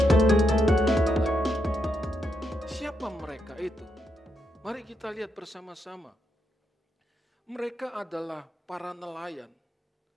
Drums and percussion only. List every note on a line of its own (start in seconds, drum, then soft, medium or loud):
0.00 closed hi-hat medium
0.10 kick loud
0.10 closed hi-hat medium
0.19 closed hi-hat medium
0.29 closed hi-hat medium
0.39 closed hi-hat medium
0.49 closed hi-hat medium
0.58 closed hi-hat medium
0.68 kick loud
0.68 closed hi-hat medium
0.78 closed hi-hat medium
0.87 snare loud
0.87 closed hi-hat medium
0.97 kick loud
0.97 closed hi-hat medium
1.07 closed hi-hat medium
1.16 kick medium
1.26 closed hi-hat medium
1.45 snare loud
1.45 closed hi-hat medium
1.55 closed hi-hat medium
1.65 kick loud
1.65 closed hi-hat medium
1.74 closed hi-hat medium
1.84 kick medium
1.84 closed hi-hat medium
1.94 closed hi-hat medium
2.03 kick loud
2.03 closed hi-hat medium
2.13 closed hi-hat medium
2.23 kick loud
2.23 closed hi-hat medium
2.33 closed hi-hat medium
2.42 snare loud
2.42 closed hi-hat medium
2.52 kick loud
2.52 closed hi-hat medium
2.62 closed hi-hat medium
2.71 kick loud
2.81 closed hi-hat medium
3.00 snare loud
3.00 closed hi-hat medium
3.10 closed hi-hat medium
3.20 kick loud
3.20 closed hi-hat medium
3.29 closed hi-hat medium
3.39 closed hi-hat medium
3.49 closed hi-hat medium
3.58 closed hi-hat medium
3.68 closed hi-hat medium
3.78 kick loud
3.78 closed hi-hat medium
3.87 closed hi-hat medium
3.97 snare loud
3.97 closed hi-hat medium
4.07 kick loud
4.07 closed hi-hat medium
4.16 closed hi-hat medium
4.26 kick medium
4.36 open hi-hat medium
4.55 kick medium
4.55 closed hi-hat medium
4.65 kick medium
4.65 closed hi-hat medium
4.74 kick medium
4.74 closed hi-hat medium
4.84 kick medium
4.84 closed hi-hat medium
4.94 kick medium
4.94 closed hi-hat medium
5.03 kick medium
5.03 closed hi-hat medium
5.13 kick loud
5.13 closed hi-hat medium
5.23 kick loud
5.23 closed hi-hat medium